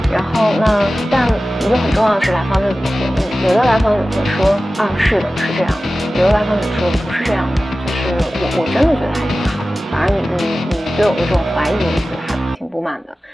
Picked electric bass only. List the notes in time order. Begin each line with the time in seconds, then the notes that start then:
0.04 E1
0.82 E1
1.13 B1
1.76 E2
1.92 A#1
2.23 C2
3.32 C2
3.63 A1
3.80 G#1
4.26 G#2
4.42 G#2
4.89 F#1
5.06 E1
5.84 E1
6.15 B1
6.78 E2
6.94 E1
7.25 C2
8.35 C2
8.67 G2
8.83 G#1
9.30 G#2
9.46 G#2
9.92 F#1
10.08 E1
10.87 E1
11.20 B1
11.82 E2
11.97 B1
12.29 C2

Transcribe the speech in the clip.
然后那但你就很重要的是来访者怎么回应。有的来访者会说：“啊，是的，是这样的。”有的来访者说：“不是这样的，就是。”我我真的觉得还挺好的，反而你你你对我的这种怀疑，我觉得还挺不满的。